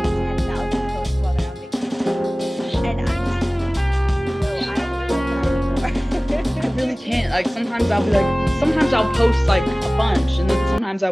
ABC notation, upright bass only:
X:1
M:4/4
L:1/8
Q:1/4=89
K:Fm
V:1 name="Upright bass" clef=bass
F,,,3 C,, z4 | F,,,3 C,, F,,, C,,3 | F,,,3 C,, z F,,, z F,, | F,,,3 C,, F,,, C,,3 |]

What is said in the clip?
10,000 posts while they're on vacation and I'm just like yo I don't live like that anymore I really can't. Like sometimes I'll be like, sometimes I'll post like a bunch, and then sometimes I